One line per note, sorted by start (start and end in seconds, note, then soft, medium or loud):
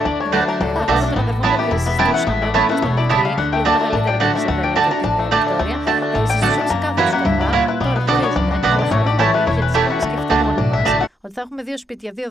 0.00 0.88 A3 medium
0.05 0.39 D2 medium
0.05 0.31 D3 medium
0.05 0.19 D4 medium
0.05 0.20 D5 medium
0.20 0.32 D4 medium
0.20 0.33 C#5 medium
0.32 0.59 D3 medium
0.32 0.42 A3 loud
0.32 0.60 A3 medium
0.32 0.47 D4 medium
0.32 0.60 D4 medium
0.32 0.43 F#4 loud
0.32 0.60 F#4 medium
0.32 0.48 B4 medium
0.32 0.43 D5 medium
0.32 0.43 A5 medium
0.48 0.59 D4 medium
0.48 0.60 A#4 medium
0.60 0.84 C#2 medium
0.60 1.13 A2 medium
0.60 0.75 D4 medium
0.60 1.01 A4 medium
0.76 1.02 D4 medium
0.88 1.12 B1 medium
0.88 1.02 D3 medium
0.88 0.98 A3 medium
0.88 1.03 A3 medium
0.88 1.19 A3 medium
0.88 1.03 D4 medium
0.88 0.98 F#4 loud
0.88 1.02 F#4 medium
0.88 0.98 D5 loud
0.88 0.98 A5 loud
1.03 1.16 D4 medium
1.03 1.16 D4 soft
1.03 1.15 F#4 medium
1.16 1.50 A1 medium
1.16 1.69 A2 medium
1.16 1.42 B3 medium
1.43 1.70 E3 medium
1.43 1.53 B3 medium
1.43 1.83 B3 medium
1.43 1.70 B3 medium
1.43 1.70 C#4 medium
1.43 1.53 E4 medium
1.43 1.71 E4 medium
1.43 1.54 C#5 loud
1.43 1.54 A5 loud
1.59 1.97 G4 medium
1.71 2.06 E1 medium
1.71 2.24 E2 medium
1.71 2.11 E4 medium
1.86 2.24 B3 medium
1.86 1.99 E5 medium
1.98 2.25 E3 loud
1.98 2.42 A3 medium
1.98 2.09 B3 medium
1.98 2.26 B3 medium
1.98 2.26 C#4 medium
1.98 2.09 E4 loud
1.98 2.26 E4 loud
1.98 2.09 C#5 loud
1.98 2.13 G5 medium
1.98 2.09 A5 loud
2.14 2.52 E4 medium
2.14 2.26 F#5 medium
2.27 2.61 A1 medium
2.27 2.80 A2 medium
2.27 2.67 B3 medium
2.27 2.42 E5 medium
2.42 2.69 A3 medium
2.42 2.54 D5 medium
2.54 2.69 E3 medium
2.54 2.64 B3 medium
2.54 2.69 B3 medium
2.54 2.69 C#4 medium
2.54 2.64 E4 medium
2.54 2.94 E4 medium
2.54 2.68 E4 medium
2.54 2.69 C#5 medium
2.54 2.64 C#5 medium
2.54 2.65 A5 loud
2.69 3.13 A3 medium
2.69 2.82 C#4 medium
2.69 2.81 E4 medium
2.69 2.82 B4 loud
2.82 3.16 E1 medium
2.82 3.09 B2 medium
2.82 3.22 B3 medium
2.82 2.97 C#5 medium
2.97 3.35 E4 medium
2.97 3.09 D5 medium
3.09 3.36 C#3 medium
3.09 3.19 B3 medium
3.09 3.20 E4 loud
3.09 3.38 G4 medium
3.09 3.20 C#5 medium
3.09 3.25 E5 medium
3.09 3.20 A5 medium
3.25 3.53 A3 medium
3.25 3.37 F5 loud
3.37 3.72 D2 medium
3.37 3.64 D3 medium
3.37 3.66 D4 medium
3.37 3.52 F#5 medium
3.52 3.80 A3 medium
3.52 3.64 G5 medium
3.65 3.92 D3 medium
3.65 3.75 A3 loud
3.65 3.92 A3 medium
3.65 3.93 D4 medium
3.65 3.92 D4 medium
3.65 3.75 F#4 loud
3.65 3.93 F#4 medium
3.65 3.75 D5 loud
3.65 3.79 A5 medium
3.65 3.75 A5 loud
3.80 4.36 A3 medium
3.80 3.92 A#5 loud
3.92 4.27 A1 medium
3.92 4.46 A2 loud
3.92 4.09 D4 medium
3.92 4.07 A5 medium
4.07 4.20 D4 medium
4.07 4.19 G5 loud
4.20 4.35 D3 medium
4.20 4.30 A3 medium
4.20 4.35 A3 loud
4.20 4.61 D4 medium
4.20 4.35 D4 medium
4.20 4.30 F#4 medium
4.20 4.34 F#4 loud
4.20 4.30 D5 medium
4.20 4.35 F#5 medium
4.20 4.31 A5 medium
4.35 4.47 A3 medium
4.35 4.48 D4 soft
4.35 4.47 F#4 medium
4.35 4.48 E5 medium
4.48 4.83 D2 medium
4.48 4.74 D3 medium
4.48 4.88 A3 medium
4.48 4.63 F#5 medium
4.63 4.75 D4 medium
4.63 4.76 G5 medium
4.75 4.90 D3 loud
4.75 4.86 A3 medium
4.75 4.91 A3 medium
4.75 4.90 D4 medium
4.75 4.91 D4 medium
4.75 4.86 F#4 loud
4.75 4.89 F#4 medium
4.75 4.86 D5 loud
4.75 4.91 A5 medium
4.75 4.86 A5 loud
4.90 5.03 D4 medium
4.90 5.04 D4 medium
4.90 5.03 F#4 medium
4.90 5.03 A#5 loud
5.04 5.38 A1 medium
5.04 5.57 A2 medium
5.04 5.31 D4 medium
5.04 5.13 A5 medium
5.19 5.57 A3 medium
5.31 5.58 D3 medium
5.31 5.41 A3 loud
5.31 5.58 A3 loud
5.31 5.45 D4 medium
5.31 5.58 D4 medium
5.31 5.41 F#4 medium
5.31 5.59 F#4 loud
5.31 5.41 D5 loud
5.31 5.42 A5 loud
5.47 5.59 D4 medium
5.59 5.94 D2 medium
5.59 5.85 D3 medium
5.59 5.86 A3 medium
5.74 6.01 D4 medium
5.87 6.13 D3 medium
5.87 5.97 A3 medium
5.87 6.14 A3 medium
5.87 6.14 D4 medium
5.87 5.97 F#4 medium
5.87 6.14 F#4 loud
5.87 5.97 D5 medium
5.87 5.97 A5 loud
6.02 6.29 D4 medium
6.15 6.49 A1 medium
6.15 6.68 A2 medium
6.15 6.41 A3 medium
6.30 6.57 D4 medium
6.30 6.42 G5 loud
6.42 6.56 D3 loud
6.42 6.52 A3 medium
6.42 6.70 A3 medium
6.42 6.57 A3 loud
6.42 6.57 D4 loud
6.42 6.52 F#4 loud
6.42 6.56 F#4 medium
6.42 6.52 D5 loud
6.42 6.50 F#5 medium
6.42 6.53 A5 loud
6.51 6.60 E5 medium
6.57 6.70 D4 medium
6.57 6.71 D4 soft
6.57 6.70 F#4 medium
6.57 6.70 A5 medium
6.70 7.23 F#2 medium
6.70 7.04 F#2 medium
6.70 7.10 A#3 medium
6.70 7.10 A#5 loud
6.97 7.12 E3 medium
6.97 7.07 A#3 medium
6.97 7.12 A#3 medium
6.97 7.12 C#4 medium
6.97 7.07 E4 medium
6.97 7.24 E4 medium
6.97 7.11 F#4 loud
6.97 7.08 C#5 loud
6.97 7.08 F#5 loud
7.12 7.51 A#3 medium
7.12 7.25 C#4 medium
7.12 7.25 F#5 medium
7.25 7.59 C#2 medium
7.25 7.51 G2 medium
7.25 7.39 E4 medium
7.25 7.40 E5 medium
7.40 7.52 E4 medium
7.40 7.53 D5 loud
7.52 7.79 A#2 medium
7.52 7.63 A#3 medium
7.52 7.63 E4 loud
7.52 7.67 E4 medium
7.52 7.63 C#5 loud
7.52 7.68 C#5 medium
7.52 7.63 F#5 loud
7.68 7.81 E4 medium
7.68 7.80 B4 medium
7.80 8.15 B1 medium
7.80 8.33 B2 medium
7.80 7.95 B3 medium
7.80 7.95 D5 loud
7.96 8.22 B3 medium
7.96 8.08 B4 medium
8.07 8.22 D3 medium
8.07 8.18 B3 medium
8.07 8.23 B3 medium
8.07 8.35 D4 medium
8.07 8.23 D4 medium
8.07 8.18 F#4 loud
8.07 8.21 F#4 loud
8.07 8.23 A4 medium
8.07 8.18 D5 loud
8.07 8.18 F#5 loud
8.22 8.61 B3 medium
8.22 8.36 D4 medium
8.22 8.35 F#4 medium
8.22 8.36 C#5 loud
8.36 8.59 C#2 medium
8.36 8.89 F#2 medium
8.36 8.50 D4 medium
8.36 8.51 D5 medium
8.51 8.63 D4 medium
8.51 8.64 F#4 medium
8.63 8.87 B1 medium
8.63 8.90 D3 medium
8.63 8.73 B3 medium
8.63 8.90 B3 loud
8.63 8.78 D4 medium
8.63 8.91 D4 medium
8.63 8.74 F#4 medium
8.63 8.91 F#4 loud
8.63 8.79 B4 medium
8.63 8.74 D5 medium
8.63 8.74 F#5 loud
8.79 8.91 D4 medium
8.79 8.91 D5 loud
8.91 9.26 A1 medium
8.91 9.44 A2 medium
8.91 9.31 A3 medium
8.91 9.06 C#5 medium
9.06 9.44 G4 medium
9.06 9.18 D5 loud
9.19 9.46 E3 medium
9.19 9.29 A3 medium
9.19 9.46 A3 medium
9.19 9.59 C#4 medium
9.19 9.46 C#4 medium
9.19 9.29 E4 medium
9.19 9.46 E4 loud
9.19 9.34 C#5 medium
9.19 9.29 C#5 medium
9.19 9.30 A5 loud
9.34 9.72 A3 medium
9.34 9.46 B4 loud
9.47 9.82 E1 medium
9.47 10.00 E2 medium
9.47 9.87 E4 medium
9.47 9.61 C#5 medium
9.62 10.00 C#4 medium
9.62 9.74 B4 medium
9.74 10.01 E3 medium
9.74 9.84 A3 medium
9.74 10.01 A3 medium
9.74 10.02 C#4 medium
9.74 9.85 E4 medium
9.74 10.02 E4 loud
9.74 10.02 G4 medium
9.74 9.89 A4 medium
9.74 9.85 C#5 loud
9.74 9.85 A5 medium
9.90 10.03 E4 medium
9.90 10.54 F#4 medium
10.02 10.20 D2 medium
10.02 10.29 D3 medium
10.02 10.29 A3 medium
10.18 10.44 D4 medium
10.30 10.54 C#2 medium
10.30 10.56 D3 medium
10.30 10.40 A3 medium
10.30 10.70 A3 medium
10.30 10.57 A3 medium
10.30 10.57 D4 loud
10.30 10.40 F#4 loud
10.30 10.57 F#4 medium
10.30 10.40 D5 medium
10.30 10.40 A5 loud
10.45 10.56 D4 medium
10.57 10.81 B1 medium
10.57 11.07 A2 medium
10.57 10.72 D4 medium
10.73 10.84 D4 medium
10.73 10.99 E5 loud
10.85 11.07 A1 medium
10.85 11.00 D3 medium
10.85 10.95 A3 medium
10.85 11.00 A3 medium
10.85 11.07 D4 medium
10.85 11.00 D4 medium
10.85 10.95 F#4 medium
10.85 10.99 F#4 loud
10.85 10.96 D5 medium
10.85 10.96 A5 loud
11.00 11.07 A3 medium
11.00 11.07 D4 soft
11.00 11.07 F#4 medium
11.00 11.07 F#5 loud